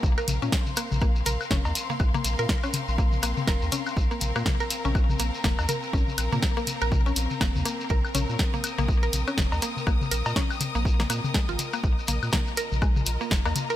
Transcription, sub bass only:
0.03 0.14 A#1 loud
0.28 0.39 A#1 medium
0.42 0.50 A#2 medium
0.91 1.22 A#1 loud
1.26 1.37 A#1 medium
1.51 1.62 F1 loud
1.65 1.73 D#2 medium
2.00 2.11 A#1 loud
2.24 2.36 A#1 medium
2.39 2.47 A#2 medium
2.88 3.19 A#1 loud
3.23 3.34 A#1 medium
3.47 3.59 F1 loud
3.62 3.70 D#2 medium
3.97 4.08 A#1 loud
4.21 4.32 A#1 medium
4.36 4.44 A#2 medium
4.85 5.16 A#1 loud
5.20 5.31 A#1 medium
5.44 5.55 F1 loud
5.59 5.67 D#2 medium
5.93 6.05 A#1 loud
6.18 6.29 A#1 medium
6.32 6.40 A#2 medium
6.82 7.13 A#1 loud
7.16 7.27 A#1 medium
7.41 7.52 F1 loud
7.55 7.63 D#2 medium
7.90 8.01 A#1 loud
8.15 8.26 A#1 medium
8.29 8.37 A#2 medium
8.78 9.09 A#1 loud
9.13 9.24 A#1 medium
9.38 9.49 F1 loud
9.52 9.60 D#2 medium
9.87 9.98 A#1 loud
10.11 10.23 A#1 medium
10.26 10.34 A#2 medium
10.75 11.06 A#1 loud
11.10 11.21 A#2 medium
11.49 11.57 G#1 loud
11.84 11.95 A#1 loud
12.08 12.19 A#1 medium
12.23 12.30 A#2 medium
12.72 13.03 A#1 loud
13.06 13.18 A#1 medium
13.31 13.42 F1 loud
13.46 13.53 D#2 medium

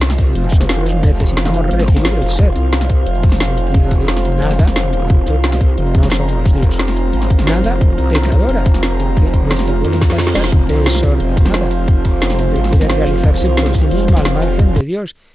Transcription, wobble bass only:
0.00 0.34 C2 loud
0.35 1.70 F1 loud
1.71 2.20 G#1 loud
2.22 2.37 F1 loud
2.39 2.54 F1 loud
2.56 3.05 C2 loud
3.06 4.41 F1 loud
4.42 4.89 F1 loud
4.89 5.09 E1 loud
5.10 5.25 F1 loud
5.27 5.76 C2 loud
5.78 7.12 F1 loud
7.13 7.63 G#1 loud
7.64 7.80 F1 loud
7.81 7.97 F1 loud
7.98 8.48 C2 loud
8.49 9.83 F1 medium
9.84 10.34 F2 loud
10.35 10.51 F1 loud
10.52 10.68 F1 loud
10.69 11.19 C2 loud
11.20 12.54 F1 loud
12.56 13.05 G#1 loud
13.06 13.22 F1 loud
13.23 13.39 F1 loud
13.40 13.90 C2 loud
13.91 14.81 F1 loud

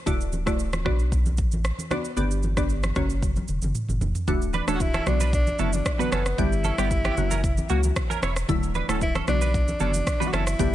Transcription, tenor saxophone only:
4.75 4.83 F#4 medium
4.82 5.07 E4 loud
5.08 5.32 D4 loud
5.34 5.62 D4 loud
5.60 5.75 E4 loud
5.74 5.92 D4 loud
5.93 6.02 D4 medium
6.00 6.40 B3 medium
6.39 7.96 E4 loud
9.03 9.14 E4 loud
9.29 9.77 D4 loud
9.81 10.29 D4 loud
10.27 10.35 F#4 medium
10.33 10.74 E4 loud

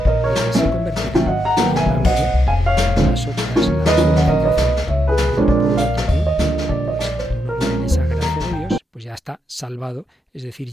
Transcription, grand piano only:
0.07 0.24 A#4 medium
0.07 0.24 D#5 medium
0.24 0.53 A#4 medium
0.24 0.55 C#5 medium
0.54 0.65 E3 medium
0.54 0.65 G3 medium
0.54 0.65 B3 medium
0.54 0.65 C#4 medium
0.54 1.12 C#5 medium
0.54 1.14 E5 medium
1.14 1.25 D#3 medium
1.14 1.25 F#3 medium
1.14 1.25 A#3 medium
1.14 1.25 C#4 medium
1.14 1.26 E5 medium
1.14 1.27 G5 medium
1.27 1.44 D#5 medium
1.27 1.44 F#5 medium
1.45 1.65 F#5 medium
1.45 1.67 A#5 loud
1.57 2.01 D#3 medium
1.57 2.02 F#3 medium
1.57 2.02 A#3 medium
1.57 2.02 B3 medium
1.66 1.75 G5 medium
1.76 2.04 E5 medium
1.76 2.04 G#5 medium
2.06 2.34 D#5 medium
2.06 2.33 F#5 medium
2.48 2.53 F5 medium
2.48 2.53 G#5 medium
2.66 3.05 C#5 medium
2.66 3.59 F5 loud
2.96 3.06 D3 medium
2.96 3.06 F3 medium
2.96 3.07 G#3 medium
2.96 3.07 C4 medium
3.56 3.66 D#3 medium
3.56 3.66 F#3 medium
3.56 3.66 A#3 medium
3.56 3.66 C#4 medium
3.56 3.84 A#4 medium
3.56 3.87 C#5 medium
3.87 4.15 B4 medium
3.87 4.16 D#5 loud
3.97 4.42 D#3 medium
3.97 4.42 F#3 medium
3.97 4.43 A#3 medium
3.97 4.43 C#4 medium
4.17 4.26 D#5 medium
4.17 4.27 F#5 medium
4.28 4.45 A#4 medium
4.28 4.44 D#5 medium
4.45 4.75 B4 medium
4.45 4.74 D#5 medium
4.87 5.06 C#5 medium
4.87 5.07 E5 medium
5.08 5.36 G#4 medium
5.08 5.38 B4 medium
5.37 5.77 F3 medium
5.37 5.77 G#3 medium
5.37 5.77 C4 medium
5.37 5.77 D4 medium
5.37 5.49 A#4 medium
5.37 5.48 C#5 medium
5.49 5.95 A#4 medium
5.49 5.94 D5 medium
5.77 6.09 F5 medium
6.08 6.25 D#5 medium
6.27 6.70 D#5 medium
6.39 6.85 D3 soft
6.39 6.84 F3 soft
6.39 6.84 G3 soft
6.39 6.84 A#3 soft
6.69 6.87 D5 medium
6.88 7.00 D#5 medium
6.99 7.19 D5 medium
7.19 7.47 C5 medium
7.49 7.77 A#4 medium
7.60 7.91 F3 soft
7.60 7.91 G#3 soft
7.60 7.91 C4 soft
7.60 7.91 C#4 soft
7.80 7.90 C#5 medium
7.92 8.11 C5 medium
8.11 8.23 A#4 medium
8.23 8.54 A#5 medium
8.53 8.70 G5 medium
8.70 8.78 D#3 medium
8.70 8.78 G3 medium
8.70 8.78 A#3 medium
8.70 8.78 C4 medium
8.70 8.78 G5 medium

